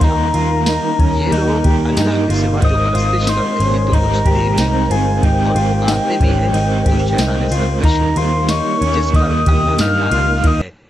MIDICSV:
0, 0, Header, 1, 7, 480
1, 0, Start_track
1, 0, Key_signature, -4, "major"
1, 0, Tempo, 652174
1, 10, Time_signature, 4, 2, 24, 8
1, 7813, End_track
2, 0, Start_track
2, 0, Title_t, "Soft synth lead"
2, 0, Program_c, 0, 80
2, 30, Note_on_c, 0, 82, 89
2, 1670, Note_off_c, 0, 82, 0
2, 1946, Note_on_c, 0, 87, 110
2, 2423, Note_on_c, 0, 84, 117
2, 2434, Note_off_c, 0, 87, 0
2, 2843, Note_off_c, 0, 84, 0
2, 2843, Note_on_c, 0, 84, 75
2, 2901, Note_on_c, 0, 82, 105
2, 2912, Note_off_c, 0, 84, 0
2, 3616, Note_on_c, 0, 80, 88
2, 3627, Note_off_c, 0, 82, 0
2, 3857, Note_on_c, 0, 79, 89
2, 3868, Note_off_c, 0, 80, 0
2, 5533, Note_off_c, 0, 79, 0
2, 5777, Note_on_c, 0, 82, 94
2, 6016, Note_on_c, 0, 84, 90
2, 6027, Note_off_c, 0, 82, 0
2, 6255, Note_on_c, 0, 85, 110
2, 6266, Note_off_c, 0, 84, 0
2, 6740, Note_on_c, 0, 87, 102
2, 6751, Note_off_c, 0, 85, 0
2, 6975, Note_off_c, 0, 87, 0
2, 6979, Note_on_c, 0, 87, 96
2, 7198, Note_off_c, 0, 87, 0
2, 7218, Note_on_c, 0, 89, 115
2, 7705, Note_on_c, 0, 87, 100
2, 7716, Note_off_c, 0, 89, 0
2, 7813, Note_off_c, 0, 87, 0
2, 7813, End_track
3, 0, Start_track
3, 0, Title_t, "Clean electric guitar"
3, 0, Program_c, 1, 27
3, 12, Note_on_c, 1, 63, 94
3, 251, Note_off_c, 1, 63, 0
3, 252, Note_on_c, 1, 65, 74
3, 491, Note_off_c, 1, 65, 0
3, 491, Note_on_c, 1, 63, 88
3, 728, Note_off_c, 1, 63, 0
3, 731, Note_on_c, 1, 61, 72
3, 968, Note_off_c, 1, 61, 0
3, 971, Note_on_c, 1, 63, 96
3, 1210, Note_off_c, 1, 63, 0
3, 1210, Note_on_c, 1, 67, 72
3, 1450, Note_off_c, 1, 67, 0
3, 1450, Note_on_c, 1, 63, 88
3, 1689, Note_off_c, 1, 63, 0
3, 1691, Note_on_c, 1, 65, 77
3, 1930, Note_off_c, 1, 65, 0
3, 1932, Note_on_c, 1, 63, 97
3, 2170, Note_off_c, 1, 63, 0
3, 2170, Note_on_c, 1, 65, 81
3, 2410, Note_off_c, 1, 65, 0
3, 2412, Note_on_c, 1, 63, 96
3, 2648, Note_off_c, 1, 63, 0
3, 2651, Note_on_c, 1, 61, 71
3, 2890, Note_off_c, 1, 61, 0
3, 2893, Note_on_c, 1, 63, 89
3, 3131, Note_off_c, 1, 63, 0
3, 3134, Note_on_c, 1, 67, 79
3, 3371, Note_on_c, 1, 63, 88
3, 3372, Note_off_c, 1, 67, 0
3, 3610, Note_off_c, 1, 63, 0
3, 3612, Note_on_c, 1, 65, 77
3, 3850, Note_off_c, 1, 65, 0
3, 3850, Note_on_c, 1, 63, 94
3, 4088, Note_on_c, 1, 65, 87
3, 4090, Note_off_c, 1, 63, 0
3, 4326, Note_on_c, 1, 63, 91
3, 4329, Note_off_c, 1, 65, 0
3, 4566, Note_off_c, 1, 63, 0
3, 4569, Note_on_c, 1, 61, 81
3, 4806, Note_off_c, 1, 61, 0
3, 4809, Note_on_c, 1, 63, 94
3, 5049, Note_off_c, 1, 63, 0
3, 5049, Note_on_c, 1, 67, 77
3, 5289, Note_off_c, 1, 67, 0
3, 5293, Note_on_c, 1, 63, 84
3, 5529, Note_on_c, 1, 65, 77
3, 5531, Note_off_c, 1, 63, 0
3, 5768, Note_on_c, 1, 63, 95
3, 5769, Note_off_c, 1, 65, 0
3, 6008, Note_off_c, 1, 63, 0
3, 6010, Note_on_c, 1, 65, 83
3, 6245, Note_on_c, 1, 63, 92
3, 6250, Note_off_c, 1, 65, 0
3, 6484, Note_off_c, 1, 63, 0
3, 6487, Note_on_c, 1, 61, 74
3, 6725, Note_off_c, 1, 61, 0
3, 6728, Note_on_c, 1, 63, 88
3, 6969, Note_off_c, 1, 63, 0
3, 6970, Note_on_c, 1, 67, 64
3, 7209, Note_off_c, 1, 67, 0
3, 7209, Note_on_c, 1, 63, 89
3, 7448, Note_on_c, 1, 65, 85
3, 7449, Note_off_c, 1, 63, 0
3, 7688, Note_on_c, 1, 63, 95
3, 7689, Note_off_c, 1, 65, 0
3, 7813, Note_off_c, 1, 63, 0
3, 7813, End_track
4, 0, Start_track
4, 0, Title_t, "Tonewheel organ"
4, 0, Program_c, 2, 16
4, 0, Note_on_c, 2, 58, 70
4, 0, Note_on_c, 2, 63, 56
4, 0, Note_on_c, 2, 70, 73
4, 1901, Note_off_c, 2, 58, 0
4, 1901, Note_off_c, 2, 63, 0
4, 1926, Note_on_c, 2, 56, 73
4, 1929, Note_on_c, 2, 72, 58
4, 5738, Note_off_c, 2, 56, 0
4, 5740, Note_off_c, 2, 72, 0
4, 5760, Note_on_c, 2, 63, 62
4, 5761, Note_on_c, 2, 58, 64
4, 7813, Note_off_c, 2, 58, 0
4, 7813, Note_off_c, 2, 63, 0
4, 7813, Note_off_c, 2, 70, 0
4, 7813, End_track
5, 0, Start_track
5, 0, Title_t, "Overdriven electric guitar"
5, 0, Program_c, 3, 29
5, 0, Note_on_c, 3, 51, 70
5, 12, Note_on_c, 3, 55, 75
5, 22, Note_on_c, 3, 58, 84
5, 33, Note_on_c, 3, 63, 86
5, 42, Note_on_c, 3, 67, 74
5, 958, Note_off_c, 3, 55, 0
5, 961, Note_on_c, 3, 55, 68
5, 965, Note_off_c, 3, 58, 0
5, 974, Note_on_c, 3, 58, 69
5, 977, Note_off_c, 3, 63, 0
5, 980, Note_on_c, 3, 63, 70
5, 987, Note_off_c, 3, 67, 0
5, 990, Note_on_c, 3, 67, 88
5, 1439, Note_off_c, 3, 55, 0
5, 1442, Note_on_c, 3, 55, 73
5, 1446, Note_off_c, 3, 58, 0
5, 1455, Note_on_c, 3, 58, 69
5, 1461, Note_off_c, 3, 63, 0
5, 1464, Note_on_c, 3, 63, 77
5, 1467, Note_off_c, 3, 67, 0
5, 1470, Note_on_c, 3, 67, 79
5, 1915, Note_off_c, 3, 55, 0
5, 1918, Note_on_c, 3, 56, 84
5, 1932, Note_off_c, 3, 58, 0
5, 1935, Note_on_c, 3, 60, 73
5, 1940, Note_off_c, 3, 67, 0
5, 1945, Note_off_c, 3, 63, 0
5, 1948, Note_on_c, 3, 63, 78
5, 1962, Note_on_c, 3, 67, 82
5, 2574, Note_off_c, 3, 51, 0
5, 2874, Note_off_c, 3, 56, 0
5, 2882, Note_on_c, 3, 56, 63
5, 2883, Note_off_c, 3, 60, 0
5, 2892, Note_on_c, 3, 60, 72
5, 2899, Note_off_c, 3, 63, 0
5, 2902, Note_on_c, 3, 63, 60
5, 2905, Note_off_c, 3, 67, 0
5, 2909, Note_on_c, 3, 67, 73
5, 3354, Note_off_c, 3, 56, 0
5, 3363, Note_on_c, 3, 56, 65
5, 3364, Note_off_c, 3, 60, 0
5, 3373, Note_on_c, 3, 60, 74
5, 3380, Note_off_c, 3, 63, 0
5, 3383, Note_on_c, 3, 63, 65
5, 3385, Note_off_c, 3, 67, 0
5, 3836, Note_off_c, 3, 56, 0
5, 3843, Note_off_c, 3, 60, 0
5, 3845, Note_on_c, 3, 56, 78
5, 3852, Note_on_c, 3, 60, 74
5, 3855, Note_off_c, 3, 63, 0
5, 3858, Note_on_c, 3, 63, 88
5, 3865, Note_on_c, 3, 67, 98
5, 4563, Note_off_c, 3, 67, 0
5, 4565, Note_on_c, 3, 67, 60
5, 4567, Note_off_c, 3, 56, 0
5, 4571, Note_off_c, 3, 60, 0
5, 4575, Note_off_c, 3, 63, 0
5, 4578, Note_on_c, 3, 63, 57
5, 4591, Note_on_c, 3, 60, 46
5, 4807, Note_off_c, 3, 67, 0
5, 4807, Note_on_c, 3, 56, 72
5, 4809, Note_off_c, 3, 60, 0
5, 4814, Note_off_c, 3, 63, 0
5, 4818, Note_on_c, 3, 60, 71
5, 4825, Note_on_c, 3, 63, 77
5, 4836, Note_on_c, 3, 67, 77
5, 5273, Note_off_c, 3, 56, 0
5, 5282, Note_off_c, 3, 60, 0
5, 5282, Note_on_c, 3, 56, 76
5, 5291, Note_on_c, 3, 60, 74
5, 5297, Note_off_c, 3, 63, 0
5, 5300, Note_on_c, 3, 63, 68
5, 5304, Note_off_c, 3, 67, 0
5, 5309, Note_on_c, 3, 67, 82
5, 5762, Note_off_c, 3, 56, 0
5, 5762, Note_on_c, 3, 51, 80
5, 5765, Note_on_c, 3, 55, 76
5, 5768, Note_off_c, 3, 60, 0
5, 5771, Note_on_c, 3, 58, 77
5, 5773, Note_off_c, 3, 63, 0
5, 5776, Note_on_c, 3, 63, 90
5, 5777, Note_off_c, 3, 67, 0
5, 5780, Note_on_c, 3, 67, 89
5, 6472, Note_off_c, 3, 67, 0
5, 6481, Note_on_c, 3, 67, 50
5, 6487, Note_off_c, 3, 55, 0
5, 6490, Note_off_c, 3, 58, 0
5, 6495, Note_off_c, 3, 63, 0
5, 6498, Note_on_c, 3, 63, 48
5, 6508, Note_on_c, 3, 58, 45
5, 6720, Note_on_c, 3, 55, 64
5, 6722, Note_off_c, 3, 58, 0
5, 6725, Note_off_c, 3, 67, 0
5, 6731, Note_on_c, 3, 58, 62
5, 6732, Note_off_c, 3, 63, 0
5, 6740, Note_on_c, 3, 63, 75
5, 6748, Note_on_c, 3, 67, 76
5, 7191, Note_off_c, 3, 55, 0
5, 7200, Note_on_c, 3, 55, 59
5, 7204, Note_off_c, 3, 58, 0
5, 7213, Note_on_c, 3, 58, 65
5, 7219, Note_off_c, 3, 63, 0
5, 7219, Note_off_c, 3, 67, 0
5, 7222, Note_on_c, 3, 63, 69
5, 7229, Note_on_c, 3, 67, 64
5, 7672, Note_off_c, 3, 51, 0
5, 7675, Note_on_c, 3, 51, 81
5, 7679, Note_off_c, 3, 55, 0
5, 7688, Note_on_c, 3, 55, 79
5, 7689, Note_off_c, 3, 58, 0
5, 7698, Note_on_c, 3, 58, 78
5, 7699, Note_off_c, 3, 67, 0
5, 7705, Note_off_c, 3, 63, 0
5, 7708, Note_on_c, 3, 63, 78
5, 7718, Note_on_c, 3, 67, 86
5, 7813, Note_off_c, 3, 51, 0
5, 7813, Note_off_c, 3, 55, 0
5, 7813, Note_off_c, 3, 58, 0
5, 7813, Note_off_c, 3, 63, 0
5, 7813, Note_off_c, 3, 67, 0
5, 7813, End_track
6, 0, Start_track
6, 0, Title_t, "Picked electric bass"
6, 0, Program_c, 4, 34
6, 10, Note_on_c, 4, 39, 111
6, 221, Note_off_c, 4, 39, 0
6, 253, Note_on_c, 4, 39, 95
6, 568, Note_off_c, 4, 39, 0
6, 730, Note_on_c, 4, 39, 99
6, 941, Note_off_c, 4, 39, 0
6, 970, Note_on_c, 4, 39, 106
6, 1181, Note_off_c, 4, 39, 0
6, 1213, Note_on_c, 4, 39, 94
6, 1423, Note_off_c, 4, 39, 0
6, 1451, Note_on_c, 4, 43, 94
6, 1662, Note_off_c, 4, 43, 0
6, 1689, Note_on_c, 4, 31, 79
6, 1900, Note_off_c, 4, 31, 0
6, 1931, Note_on_c, 4, 32, 108
6, 2142, Note_off_c, 4, 32, 0
6, 2170, Note_on_c, 4, 32, 106
6, 2487, Note_off_c, 4, 32, 0
6, 2649, Note_on_c, 4, 32, 93
6, 2860, Note_off_c, 4, 32, 0
6, 2887, Note_on_c, 4, 32, 109
6, 3100, Note_off_c, 4, 32, 0
6, 3131, Note_on_c, 4, 32, 113
6, 3341, Note_off_c, 4, 32, 0
6, 3366, Note_on_c, 4, 36, 91
6, 3579, Note_off_c, 4, 36, 0
6, 3607, Note_on_c, 4, 31, 83
6, 3819, Note_off_c, 4, 31, 0
6, 3850, Note_on_c, 4, 32, 99
6, 4061, Note_off_c, 4, 32, 0
6, 4087, Note_on_c, 4, 32, 103
6, 4405, Note_off_c, 4, 32, 0
6, 4567, Note_on_c, 4, 32, 91
6, 4779, Note_off_c, 4, 32, 0
6, 4805, Note_on_c, 4, 32, 97
6, 5018, Note_off_c, 4, 32, 0
6, 5048, Note_on_c, 4, 32, 93
6, 5260, Note_off_c, 4, 32, 0
6, 5289, Note_on_c, 4, 36, 106
6, 5500, Note_off_c, 4, 36, 0
6, 5526, Note_on_c, 4, 37, 78
6, 5739, Note_off_c, 4, 37, 0
6, 5766, Note_on_c, 4, 39, 110
6, 5979, Note_off_c, 4, 39, 0
6, 6008, Note_on_c, 4, 39, 97
6, 6325, Note_off_c, 4, 39, 0
6, 6488, Note_on_c, 4, 39, 92
6, 6700, Note_off_c, 4, 39, 0
6, 6725, Note_on_c, 4, 39, 121
6, 6938, Note_off_c, 4, 39, 0
6, 6968, Note_on_c, 4, 39, 90
6, 7180, Note_off_c, 4, 39, 0
6, 7205, Note_on_c, 4, 43, 93
6, 7418, Note_off_c, 4, 43, 0
6, 7444, Note_on_c, 4, 37, 91
6, 7657, Note_off_c, 4, 37, 0
6, 7685, Note_on_c, 4, 39, 101
6, 7813, Note_off_c, 4, 39, 0
6, 7813, End_track
7, 0, Start_track
7, 0, Title_t, "Drums"
7, 9, Note_on_c, 9, 36, 104
7, 9, Note_on_c, 9, 51, 66
7, 83, Note_off_c, 9, 36, 0
7, 83, Note_off_c, 9, 51, 0
7, 250, Note_on_c, 9, 51, 40
7, 323, Note_off_c, 9, 51, 0
7, 488, Note_on_c, 9, 38, 103
7, 488, Note_on_c, 9, 54, 61
7, 491, Note_on_c, 9, 51, 75
7, 562, Note_off_c, 9, 38, 0
7, 562, Note_off_c, 9, 54, 0
7, 564, Note_off_c, 9, 51, 0
7, 730, Note_on_c, 9, 36, 86
7, 733, Note_on_c, 9, 51, 39
7, 804, Note_off_c, 9, 36, 0
7, 806, Note_off_c, 9, 51, 0
7, 974, Note_on_c, 9, 51, 61
7, 1048, Note_off_c, 9, 51, 0
7, 1209, Note_on_c, 9, 51, 46
7, 1212, Note_on_c, 9, 36, 95
7, 1283, Note_off_c, 9, 51, 0
7, 1285, Note_off_c, 9, 36, 0
7, 1449, Note_on_c, 9, 51, 61
7, 1451, Note_on_c, 9, 54, 68
7, 1452, Note_on_c, 9, 38, 103
7, 1522, Note_off_c, 9, 51, 0
7, 1524, Note_off_c, 9, 54, 0
7, 1525, Note_off_c, 9, 38, 0
7, 1694, Note_on_c, 9, 51, 43
7, 1767, Note_off_c, 9, 51, 0
7, 1929, Note_on_c, 9, 51, 58
7, 1931, Note_on_c, 9, 36, 97
7, 2003, Note_off_c, 9, 51, 0
7, 2004, Note_off_c, 9, 36, 0
7, 2171, Note_on_c, 9, 51, 42
7, 2245, Note_off_c, 9, 51, 0
7, 2408, Note_on_c, 9, 38, 105
7, 2408, Note_on_c, 9, 54, 71
7, 2410, Note_on_c, 9, 51, 72
7, 2481, Note_off_c, 9, 38, 0
7, 2482, Note_off_c, 9, 54, 0
7, 2484, Note_off_c, 9, 51, 0
7, 2652, Note_on_c, 9, 51, 38
7, 2725, Note_off_c, 9, 51, 0
7, 2889, Note_on_c, 9, 36, 87
7, 2895, Note_on_c, 9, 51, 66
7, 2962, Note_off_c, 9, 36, 0
7, 2969, Note_off_c, 9, 51, 0
7, 3131, Note_on_c, 9, 36, 88
7, 3132, Note_on_c, 9, 51, 46
7, 3205, Note_off_c, 9, 36, 0
7, 3206, Note_off_c, 9, 51, 0
7, 3368, Note_on_c, 9, 51, 61
7, 3370, Note_on_c, 9, 54, 74
7, 3371, Note_on_c, 9, 38, 104
7, 3442, Note_off_c, 9, 51, 0
7, 3444, Note_off_c, 9, 54, 0
7, 3445, Note_off_c, 9, 38, 0
7, 3613, Note_on_c, 9, 51, 46
7, 3686, Note_off_c, 9, 51, 0
7, 3850, Note_on_c, 9, 36, 96
7, 3850, Note_on_c, 9, 51, 59
7, 3923, Note_off_c, 9, 36, 0
7, 3924, Note_off_c, 9, 51, 0
7, 4091, Note_on_c, 9, 51, 41
7, 4165, Note_off_c, 9, 51, 0
7, 4328, Note_on_c, 9, 38, 99
7, 4328, Note_on_c, 9, 54, 66
7, 4330, Note_on_c, 9, 51, 72
7, 4401, Note_off_c, 9, 38, 0
7, 4402, Note_off_c, 9, 54, 0
7, 4404, Note_off_c, 9, 51, 0
7, 4568, Note_on_c, 9, 36, 92
7, 4569, Note_on_c, 9, 51, 37
7, 4641, Note_off_c, 9, 36, 0
7, 4642, Note_off_c, 9, 51, 0
7, 4814, Note_on_c, 9, 51, 57
7, 4888, Note_off_c, 9, 51, 0
7, 5048, Note_on_c, 9, 51, 48
7, 5049, Note_on_c, 9, 36, 83
7, 5122, Note_off_c, 9, 36, 0
7, 5122, Note_off_c, 9, 51, 0
7, 5287, Note_on_c, 9, 51, 61
7, 5289, Note_on_c, 9, 54, 68
7, 5290, Note_on_c, 9, 38, 103
7, 5361, Note_off_c, 9, 51, 0
7, 5362, Note_off_c, 9, 54, 0
7, 5364, Note_off_c, 9, 38, 0
7, 5532, Note_on_c, 9, 51, 48
7, 5606, Note_off_c, 9, 51, 0
7, 5767, Note_on_c, 9, 36, 98
7, 5767, Note_on_c, 9, 51, 59
7, 5841, Note_off_c, 9, 36, 0
7, 5841, Note_off_c, 9, 51, 0
7, 6007, Note_on_c, 9, 51, 41
7, 6080, Note_off_c, 9, 51, 0
7, 6246, Note_on_c, 9, 38, 111
7, 6246, Note_on_c, 9, 54, 67
7, 6248, Note_on_c, 9, 51, 72
7, 6320, Note_off_c, 9, 38, 0
7, 6320, Note_off_c, 9, 54, 0
7, 6322, Note_off_c, 9, 51, 0
7, 6491, Note_on_c, 9, 51, 36
7, 6564, Note_off_c, 9, 51, 0
7, 6724, Note_on_c, 9, 36, 100
7, 6730, Note_on_c, 9, 51, 61
7, 6798, Note_off_c, 9, 36, 0
7, 6804, Note_off_c, 9, 51, 0
7, 6965, Note_on_c, 9, 51, 46
7, 6967, Note_on_c, 9, 36, 90
7, 7038, Note_off_c, 9, 51, 0
7, 7040, Note_off_c, 9, 36, 0
7, 7201, Note_on_c, 9, 51, 55
7, 7203, Note_on_c, 9, 54, 74
7, 7205, Note_on_c, 9, 38, 120
7, 7275, Note_off_c, 9, 51, 0
7, 7277, Note_off_c, 9, 54, 0
7, 7278, Note_off_c, 9, 38, 0
7, 7444, Note_on_c, 9, 51, 47
7, 7518, Note_off_c, 9, 51, 0
7, 7682, Note_on_c, 9, 51, 62
7, 7685, Note_on_c, 9, 36, 91
7, 7756, Note_off_c, 9, 51, 0
7, 7759, Note_off_c, 9, 36, 0
7, 7813, End_track
0, 0, End_of_file